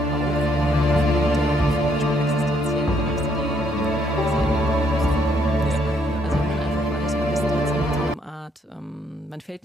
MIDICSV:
0, 0, Header, 1, 13, 480
1, 0, Start_track
1, 0, Key_signature, -1, "minor"
1, 0, Tempo, 858369
1, 1607, Time_signature, 4, 2, 24, 8
1, 4551, End_track
2, 0, Start_track
2, 0, Title_t, "Violin section"
2, 0, Program_c, 0, 48
2, 0, Note_on_c, 0, 89, 41
2, 184, Note_on_c, 0, 87, 44
2, 2499, Note_off_c, 0, 87, 0
2, 2499, Note_on_c, 0, 86, 44
2, 3259, Note_off_c, 0, 89, 0
2, 3268, Note_off_c, 0, 86, 0
2, 4551, End_track
3, 0, Start_track
3, 0, Title_t, "Violin section"
3, 0, Program_c, 1, 48
3, 0, Note_on_c, 1, 74, 61
3, 1585, Note_off_c, 1, 74, 0
3, 1613, Note_on_c, 1, 73, 61
3, 3504, Note_off_c, 1, 73, 0
3, 3529, Note_on_c, 1, 74, 59
3, 4551, Note_off_c, 1, 74, 0
3, 4551, End_track
4, 0, Start_track
4, 0, Title_t, "Felt piano"
4, 0, Program_c, 2, 0
4, 0, Control_c, 2, 64, 127
4, 1618, Control_c, 2, 64, 0
4, 1698, Control_c, 2, 64, 127
4, 2333, Note_on_c, 2, 67, 37
4, 2336, Note_on_c, 2, 79, 36
4, 3532, Control_c, 2, 64, 0
4, 3626, Control_c, 2, 64, 127
4, 3747, Note_off_c, 2, 67, 0
4, 3748, Note_off_c, 2, 79, 0
4, 4551, End_track
5, 0, Start_track
5, 0, Title_t, "Synth texture"
5, 0, Program_c, 3, 99
5, 0, Note_on_c, 3, 62, 51
5, 0, Note_on_c, 3, 65, 52
5, 0, Note_on_c, 3, 81, 51
5, 1584, Note_off_c, 3, 81, 0
5, 1606, Note_off_c, 3, 65, 0
5, 1608, Note_off_c, 3, 62, 0
5, 1614, Note_on_c, 3, 64, 52
5, 1615, Note_on_c, 3, 81, 53
5, 1616, Note_on_c, 3, 73, 58
5, 3505, Note_off_c, 3, 81, 0
5, 3518, Note_on_c, 3, 65, 55
5, 3519, Note_on_c, 3, 81, 55
5, 3522, Note_on_c, 3, 74, 53
5, 3527, Note_off_c, 3, 64, 0
5, 3528, Note_off_c, 3, 73, 0
5, 4551, Note_off_c, 3, 65, 0
5, 4551, Note_off_c, 3, 74, 0
5, 4551, Note_off_c, 3, 81, 0
5, 4551, End_track
6, 0, Start_track
6, 0, Title_t, "Violin section"
6, 0, Program_c, 4, 48
6, 0, Note_on_c, 4, 65, 57
6, 1585, Note_off_c, 4, 65, 0
6, 1610, Note_on_c, 4, 64, 57
6, 3502, Note_off_c, 4, 64, 0
6, 3528, Note_on_c, 4, 65, 53
6, 4551, Note_off_c, 4, 65, 0
6, 4551, End_track
7, 0, Start_track
7, 0, Title_t, "Viola section"
7, 0, Program_c, 5, 48
7, 0, Note_on_c, 5, 57, 59
7, 1584, Note_off_c, 5, 57, 0
7, 1608, Note_on_c, 5, 57, 56
7, 3502, Note_off_c, 5, 57, 0
7, 3531, Note_on_c, 5, 57, 52
7, 4551, Note_off_c, 5, 57, 0
7, 4551, End_track
8, 0, Start_track
8, 0, Title_t, "Cello section"
8, 0, Program_c, 6, 48
8, 0, Note_on_c, 6, 50, 66
8, 1583, Note_off_c, 6, 50, 0
8, 1611, Note_on_c, 6, 50, 59
8, 3503, Note_off_c, 6, 50, 0
8, 3524, Note_on_c, 6, 50, 57
8, 4551, Note_off_c, 6, 50, 0
8, 4551, End_track
9, 0, Start_track
9, 0, Title_t, "Harp"
9, 0, Program_c, 7, 46
9, 0, Note_on_c, 7, 50, 71
9, 0, Note_on_c, 7, 62, 44
9, 160, Note_off_c, 7, 50, 0
9, 166, Note_on_c, 7, 50, 51
9, 401, Note_off_c, 7, 50, 0
9, 408, Note_on_c, 7, 50, 76
9, 635, Note_off_c, 7, 50, 0
9, 642, Note_on_c, 7, 50, 47
9, 877, Note_off_c, 7, 62, 0
9, 884, Note_on_c, 7, 62, 52
9, 1119, Note_off_c, 7, 50, 0
9, 1126, Note_on_c, 7, 50, 72
9, 1365, Note_off_c, 7, 62, 0
9, 1372, Note_on_c, 7, 62, 48
9, 1601, Note_off_c, 7, 50, 0
9, 1607, Note_on_c, 7, 50, 69
9, 1628, Note_off_c, 7, 62, 0
9, 1843, Note_on_c, 7, 62, 43
9, 2072, Note_off_c, 7, 50, 0
9, 2079, Note_on_c, 7, 50, 49
9, 2310, Note_off_c, 7, 50, 0
9, 2317, Note_on_c, 7, 50, 68
9, 2555, Note_off_c, 7, 50, 0
9, 2562, Note_on_c, 7, 50, 44
9, 2790, Note_off_c, 7, 62, 0
9, 2797, Note_on_c, 7, 62, 49
9, 3031, Note_off_c, 7, 50, 0
9, 3038, Note_on_c, 7, 50, 63
9, 3272, Note_off_c, 7, 62, 0
9, 3279, Note_on_c, 7, 62, 43
9, 3507, Note_off_c, 7, 50, 0
9, 3514, Note_on_c, 7, 50, 65
9, 3754, Note_off_c, 7, 62, 0
9, 3761, Note_on_c, 7, 62, 42
9, 3991, Note_off_c, 7, 50, 0
9, 3998, Note_on_c, 7, 50, 41
9, 4237, Note_off_c, 7, 50, 0
9, 4244, Note_on_c, 7, 50, 56
9, 4476, Note_off_c, 7, 50, 0
9, 4483, Note_on_c, 7, 50, 40
9, 4551, Note_off_c, 7, 50, 0
9, 4551, Note_off_c, 7, 62, 0
9, 4551, End_track
10, 0, Start_track
10, 0, Title_t, "Double bass section"
10, 0, Program_c, 8, 48
10, 0, Note_on_c, 8, 38, 56
10, 1582, Note_off_c, 8, 38, 0
10, 1602, Note_on_c, 8, 38, 55
10, 3499, Note_off_c, 8, 38, 0
10, 3520, Note_on_c, 8, 38, 52
10, 4551, Note_off_c, 8, 38, 0
10, 4551, End_track
11, 0, Start_track
11, 0, Title_t, "Synth drone"
11, 0, Program_c, 10, 95
11, 0, Note_on_c, 10, 38, 70
11, 1584, Note_off_c, 10, 38, 0
11, 1605, Note_on_c, 10, 38, 64
11, 3500, Note_off_c, 10, 38, 0
11, 3530, Note_on_c, 10, 38, 68
11, 4551, Note_off_c, 10, 38, 0
11, 4551, End_track
12, 0, Start_track
12, 0, Title_t, "Riser"
12, 0, Program_c, 11, 103
12, 3529, Note_on_c, 11, 60, 49
12, 4551, Note_off_c, 11, 60, 0
12, 4551, End_track
13, 0, Start_track
13, 0, Title_t, "Taiko and cinematic ensemble drums"
13, 532, Note_on_c, 9, 41, 60
13, 588, Note_off_c, 9, 41, 0
13, 894, Note_on_c, 9, 41, 67
13, 950, Note_off_c, 9, 41, 0
13, 1608, Note_on_c, 9, 41, 82
13, 1664, Note_off_c, 9, 41, 0
13, 2450, Note_on_c, 9, 41, 65
13, 2506, Note_off_c, 9, 41, 0
13, 2813, Note_on_c, 9, 41, 69
13, 2869, Note_off_c, 9, 41, 0
13, 3535, Note_on_c, 9, 41, 77
13, 3591, Note_off_c, 9, 41, 0
13, 4368, Note_on_c, 9, 41, 59
13, 4424, Note_off_c, 9, 41, 0
13, 4551, End_track
0, 0, End_of_file